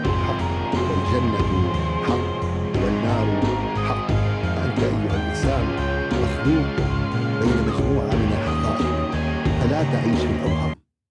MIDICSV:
0, 0, Header, 1, 7, 480
1, 0, Start_track
1, 0, Key_signature, -4, "major"
1, 0, Tempo, 671141
1, 39, Time_signature, 4, 2, 24, 8
1, 7681, End_track
2, 0, Start_track
2, 0, Title_t, "Lead electric guitar"
2, 0, Program_c, 0, 29
2, 29, Note_on_c, 0, 72, 87
2, 277, Note_on_c, 0, 70, 78
2, 282, Note_off_c, 0, 72, 0
2, 526, Note_off_c, 0, 70, 0
2, 540, Note_on_c, 0, 72, 75
2, 1705, Note_off_c, 0, 72, 0
2, 2213, Note_on_c, 0, 70, 75
2, 2698, Note_on_c, 0, 75, 86
2, 2704, Note_off_c, 0, 70, 0
2, 2916, Note_on_c, 0, 77, 97
2, 2939, Note_off_c, 0, 75, 0
2, 3373, Note_off_c, 0, 77, 0
2, 3647, Note_on_c, 0, 79, 105
2, 3885, Note_off_c, 0, 79, 0
2, 3888, Note_on_c, 0, 77, 91
2, 4133, Note_off_c, 0, 77, 0
2, 4136, Note_on_c, 0, 79, 99
2, 4363, Note_off_c, 0, 79, 0
2, 4365, Note_on_c, 0, 77, 81
2, 5536, Note_off_c, 0, 77, 0
2, 6061, Note_on_c, 0, 75, 79
2, 6530, Note_on_c, 0, 80, 82
2, 6545, Note_off_c, 0, 75, 0
2, 6770, Note_on_c, 0, 82, 97
2, 6773, Note_off_c, 0, 80, 0
2, 7215, Note_off_c, 0, 82, 0
2, 7486, Note_on_c, 0, 84, 96
2, 7681, Note_off_c, 0, 84, 0
2, 7681, End_track
3, 0, Start_track
3, 0, Title_t, "String machine"
3, 0, Program_c, 1, 50
3, 33, Note_on_c, 1, 84, 88
3, 37, Note_on_c, 1, 77, 68
3, 39, Note_on_c, 1, 68, 78
3, 43, Note_on_c, 1, 75, 73
3, 1944, Note_off_c, 1, 77, 0
3, 1945, Note_off_c, 1, 68, 0
3, 1953, Note_on_c, 1, 68, 81
3, 1953, Note_on_c, 1, 79, 71
3, 3860, Note_off_c, 1, 75, 0
3, 3861, Note_off_c, 1, 79, 0
3, 3880, Note_on_c, 1, 77, 74
3, 3887, Note_on_c, 1, 73, 74
3, 5770, Note_off_c, 1, 68, 0
3, 5773, Note_off_c, 1, 84, 0
3, 5782, Note_off_c, 1, 77, 0
3, 5827, Note_on_c, 1, 55, 77
3, 5829, Note_on_c, 1, 82, 93
3, 5831, Note_on_c, 1, 75, 71
3, 7681, Note_off_c, 1, 55, 0
3, 7681, Note_off_c, 1, 73, 0
3, 7681, Note_off_c, 1, 75, 0
3, 7681, Note_off_c, 1, 82, 0
3, 7681, End_track
4, 0, Start_track
4, 0, Title_t, "Overdriven electric guitar"
4, 0, Program_c, 2, 29
4, 54, Note_on_c, 2, 65, 91
4, 1958, Note_off_c, 2, 65, 0
4, 7681, End_track
5, 0, Start_track
5, 0, Title_t, "Overdriven electric guitar"
5, 0, Program_c, 3, 29
5, 27, Note_on_c, 3, 41, 90
5, 32, Note_on_c, 3, 48, 90
5, 40, Note_on_c, 3, 53, 85
5, 43, Note_on_c, 3, 56, 91
5, 48, Note_on_c, 3, 60, 91
5, 51, Note_on_c, 3, 68, 90
5, 741, Note_off_c, 3, 41, 0
5, 743, Note_off_c, 3, 48, 0
5, 744, Note_off_c, 3, 68, 0
5, 747, Note_off_c, 3, 53, 0
5, 747, Note_on_c, 3, 68, 80
5, 754, Note_off_c, 3, 60, 0
5, 757, Note_off_c, 3, 56, 0
5, 757, Note_on_c, 3, 60, 79
5, 760, Note_on_c, 3, 56, 85
5, 764, Note_on_c, 3, 53, 76
5, 768, Note_on_c, 3, 48, 72
5, 773, Note_on_c, 3, 41, 66
5, 1950, Note_off_c, 3, 41, 0
5, 1952, Note_off_c, 3, 53, 0
5, 1953, Note_on_c, 3, 44, 82
5, 1954, Note_off_c, 3, 48, 0
5, 1958, Note_on_c, 3, 51, 92
5, 1960, Note_off_c, 3, 56, 0
5, 1960, Note_on_c, 3, 56, 97
5, 1965, Note_off_c, 3, 60, 0
5, 1965, Note_on_c, 3, 60, 89
5, 1971, Note_off_c, 3, 68, 0
5, 1971, Note_on_c, 3, 63, 97
5, 1974, Note_on_c, 3, 68, 101
5, 2666, Note_off_c, 3, 44, 0
5, 2668, Note_off_c, 3, 51, 0
5, 2675, Note_off_c, 3, 63, 0
5, 2677, Note_off_c, 3, 68, 0
5, 2680, Note_on_c, 3, 68, 82
5, 2688, Note_on_c, 3, 63, 85
5, 2691, Note_off_c, 3, 60, 0
5, 2692, Note_off_c, 3, 56, 0
5, 2694, Note_on_c, 3, 60, 80
5, 2695, Note_on_c, 3, 56, 79
5, 2703, Note_on_c, 3, 51, 72
5, 2706, Note_on_c, 3, 44, 66
5, 3869, Note_off_c, 3, 68, 0
5, 3874, Note_off_c, 3, 63, 0
5, 3876, Note_off_c, 3, 51, 0
5, 3876, Note_off_c, 3, 60, 0
5, 3877, Note_off_c, 3, 56, 0
5, 3878, Note_on_c, 3, 49, 86
5, 3883, Note_off_c, 3, 44, 0
5, 3886, Note_on_c, 3, 53, 91
5, 3891, Note_on_c, 3, 56, 92
5, 3897, Note_on_c, 3, 61, 91
5, 3902, Note_on_c, 3, 65, 96
5, 4588, Note_off_c, 3, 49, 0
5, 4589, Note_off_c, 3, 65, 0
5, 4592, Note_off_c, 3, 53, 0
5, 4594, Note_off_c, 3, 56, 0
5, 4597, Note_on_c, 3, 65, 76
5, 4602, Note_off_c, 3, 61, 0
5, 4605, Note_on_c, 3, 61, 80
5, 4611, Note_on_c, 3, 56, 79
5, 4619, Note_on_c, 3, 53, 66
5, 4620, Note_on_c, 3, 49, 61
5, 5785, Note_off_c, 3, 65, 0
5, 5789, Note_off_c, 3, 61, 0
5, 5792, Note_off_c, 3, 53, 0
5, 5792, Note_off_c, 3, 56, 0
5, 5795, Note_on_c, 3, 51, 86
5, 5797, Note_off_c, 3, 49, 0
5, 5807, Note_on_c, 3, 58, 91
5, 5813, Note_on_c, 3, 61, 94
5, 5819, Note_on_c, 3, 67, 87
5, 6501, Note_off_c, 3, 67, 0
5, 6503, Note_off_c, 3, 51, 0
5, 6509, Note_off_c, 3, 58, 0
5, 6509, Note_on_c, 3, 67, 91
5, 6512, Note_off_c, 3, 61, 0
5, 6520, Note_on_c, 3, 61, 76
5, 6527, Note_on_c, 3, 58, 80
5, 6536, Note_on_c, 3, 51, 71
5, 7681, Note_off_c, 3, 51, 0
5, 7681, Note_off_c, 3, 58, 0
5, 7681, Note_off_c, 3, 61, 0
5, 7681, Note_off_c, 3, 67, 0
5, 7681, End_track
6, 0, Start_track
6, 0, Title_t, "Picked electric bass"
6, 0, Program_c, 4, 34
6, 38, Note_on_c, 4, 29, 83
6, 194, Note_off_c, 4, 29, 0
6, 282, Note_on_c, 4, 29, 83
6, 437, Note_off_c, 4, 29, 0
6, 525, Note_on_c, 4, 29, 86
6, 680, Note_off_c, 4, 29, 0
6, 766, Note_on_c, 4, 29, 84
6, 920, Note_off_c, 4, 29, 0
6, 999, Note_on_c, 4, 29, 90
6, 1156, Note_off_c, 4, 29, 0
6, 1242, Note_on_c, 4, 39, 89
6, 1398, Note_off_c, 4, 39, 0
6, 1484, Note_on_c, 4, 29, 84
6, 1640, Note_off_c, 4, 29, 0
6, 1730, Note_on_c, 4, 29, 86
6, 1884, Note_off_c, 4, 29, 0
6, 1963, Note_on_c, 4, 32, 90
6, 2119, Note_off_c, 4, 32, 0
6, 2202, Note_on_c, 4, 32, 84
6, 2359, Note_off_c, 4, 32, 0
6, 2442, Note_on_c, 4, 32, 88
6, 2599, Note_off_c, 4, 32, 0
6, 2687, Note_on_c, 4, 32, 85
6, 2843, Note_off_c, 4, 32, 0
6, 2927, Note_on_c, 4, 32, 89
6, 3082, Note_off_c, 4, 32, 0
6, 3169, Note_on_c, 4, 41, 85
6, 3324, Note_off_c, 4, 41, 0
6, 3413, Note_on_c, 4, 32, 85
6, 3567, Note_off_c, 4, 32, 0
6, 3655, Note_on_c, 4, 39, 84
6, 3808, Note_off_c, 4, 39, 0
6, 3886, Note_on_c, 4, 37, 89
6, 4041, Note_off_c, 4, 37, 0
6, 4135, Note_on_c, 4, 37, 83
6, 4288, Note_off_c, 4, 37, 0
6, 4373, Note_on_c, 4, 37, 85
6, 4526, Note_off_c, 4, 37, 0
6, 4615, Note_on_c, 4, 37, 87
6, 4767, Note_off_c, 4, 37, 0
6, 4851, Note_on_c, 4, 37, 86
6, 5005, Note_off_c, 4, 37, 0
6, 5097, Note_on_c, 4, 46, 84
6, 5248, Note_off_c, 4, 46, 0
6, 5334, Note_on_c, 4, 37, 81
6, 5487, Note_off_c, 4, 37, 0
6, 5563, Note_on_c, 4, 37, 80
6, 5719, Note_off_c, 4, 37, 0
6, 5804, Note_on_c, 4, 39, 86
6, 5959, Note_off_c, 4, 39, 0
6, 6054, Note_on_c, 4, 39, 81
6, 6206, Note_off_c, 4, 39, 0
6, 6302, Note_on_c, 4, 39, 91
6, 6451, Note_off_c, 4, 39, 0
6, 6532, Note_on_c, 4, 39, 86
6, 6684, Note_off_c, 4, 39, 0
6, 6762, Note_on_c, 4, 39, 85
6, 6917, Note_off_c, 4, 39, 0
6, 7014, Note_on_c, 4, 49, 84
6, 7164, Note_off_c, 4, 49, 0
6, 7245, Note_on_c, 4, 39, 85
6, 7398, Note_off_c, 4, 39, 0
6, 7482, Note_on_c, 4, 39, 87
6, 7635, Note_off_c, 4, 39, 0
6, 7681, End_track
7, 0, Start_track
7, 0, Title_t, "Drums"
7, 32, Note_on_c, 9, 46, 71
7, 35, Note_on_c, 9, 36, 101
7, 103, Note_off_c, 9, 46, 0
7, 106, Note_off_c, 9, 36, 0
7, 279, Note_on_c, 9, 46, 54
7, 351, Note_off_c, 9, 46, 0
7, 515, Note_on_c, 9, 46, 79
7, 522, Note_on_c, 9, 38, 107
7, 587, Note_off_c, 9, 46, 0
7, 594, Note_off_c, 9, 38, 0
7, 758, Note_on_c, 9, 46, 56
7, 830, Note_off_c, 9, 46, 0
7, 999, Note_on_c, 9, 36, 116
7, 999, Note_on_c, 9, 46, 79
7, 1070, Note_off_c, 9, 36, 0
7, 1071, Note_off_c, 9, 46, 0
7, 1242, Note_on_c, 9, 46, 58
7, 1313, Note_off_c, 9, 46, 0
7, 1482, Note_on_c, 9, 46, 72
7, 1489, Note_on_c, 9, 38, 104
7, 1553, Note_off_c, 9, 46, 0
7, 1561, Note_off_c, 9, 38, 0
7, 1726, Note_on_c, 9, 46, 55
7, 1798, Note_off_c, 9, 46, 0
7, 1962, Note_on_c, 9, 36, 99
7, 1969, Note_on_c, 9, 46, 67
7, 2034, Note_off_c, 9, 36, 0
7, 2040, Note_off_c, 9, 46, 0
7, 2208, Note_on_c, 9, 46, 50
7, 2280, Note_off_c, 9, 46, 0
7, 2444, Note_on_c, 9, 46, 72
7, 2451, Note_on_c, 9, 38, 107
7, 2515, Note_off_c, 9, 46, 0
7, 2523, Note_off_c, 9, 38, 0
7, 2685, Note_on_c, 9, 46, 49
7, 2756, Note_off_c, 9, 46, 0
7, 2924, Note_on_c, 9, 36, 114
7, 2925, Note_on_c, 9, 46, 76
7, 2996, Note_off_c, 9, 36, 0
7, 2997, Note_off_c, 9, 46, 0
7, 3170, Note_on_c, 9, 46, 52
7, 3241, Note_off_c, 9, 46, 0
7, 3405, Note_on_c, 9, 46, 72
7, 3413, Note_on_c, 9, 38, 103
7, 3477, Note_off_c, 9, 46, 0
7, 3484, Note_off_c, 9, 38, 0
7, 3643, Note_on_c, 9, 46, 55
7, 3715, Note_off_c, 9, 46, 0
7, 3883, Note_on_c, 9, 46, 75
7, 3886, Note_on_c, 9, 36, 100
7, 3954, Note_off_c, 9, 46, 0
7, 3957, Note_off_c, 9, 36, 0
7, 4128, Note_on_c, 9, 46, 53
7, 4200, Note_off_c, 9, 46, 0
7, 4366, Note_on_c, 9, 46, 77
7, 4373, Note_on_c, 9, 38, 103
7, 4437, Note_off_c, 9, 46, 0
7, 4444, Note_off_c, 9, 38, 0
7, 4612, Note_on_c, 9, 46, 59
7, 4683, Note_off_c, 9, 46, 0
7, 4847, Note_on_c, 9, 46, 77
7, 4849, Note_on_c, 9, 36, 118
7, 4919, Note_off_c, 9, 46, 0
7, 4920, Note_off_c, 9, 36, 0
7, 5088, Note_on_c, 9, 46, 57
7, 5159, Note_off_c, 9, 46, 0
7, 5327, Note_on_c, 9, 46, 76
7, 5334, Note_on_c, 9, 38, 106
7, 5398, Note_off_c, 9, 46, 0
7, 5405, Note_off_c, 9, 38, 0
7, 5566, Note_on_c, 9, 46, 57
7, 5567, Note_on_c, 9, 36, 77
7, 5637, Note_off_c, 9, 46, 0
7, 5638, Note_off_c, 9, 36, 0
7, 5807, Note_on_c, 9, 36, 110
7, 5808, Note_on_c, 9, 46, 69
7, 5879, Note_off_c, 9, 36, 0
7, 5879, Note_off_c, 9, 46, 0
7, 6051, Note_on_c, 9, 46, 52
7, 6122, Note_off_c, 9, 46, 0
7, 6283, Note_on_c, 9, 46, 70
7, 6290, Note_on_c, 9, 38, 114
7, 6354, Note_off_c, 9, 46, 0
7, 6362, Note_off_c, 9, 38, 0
7, 6523, Note_on_c, 9, 46, 51
7, 6594, Note_off_c, 9, 46, 0
7, 6761, Note_on_c, 9, 46, 73
7, 6762, Note_on_c, 9, 36, 108
7, 6832, Note_off_c, 9, 46, 0
7, 6834, Note_off_c, 9, 36, 0
7, 7003, Note_on_c, 9, 46, 52
7, 7075, Note_off_c, 9, 46, 0
7, 7242, Note_on_c, 9, 46, 71
7, 7249, Note_on_c, 9, 38, 113
7, 7313, Note_off_c, 9, 46, 0
7, 7320, Note_off_c, 9, 38, 0
7, 7480, Note_on_c, 9, 46, 54
7, 7552, Note_off_c, 9, 46, 0
7, 7681, End_track
0, 0, End_of_file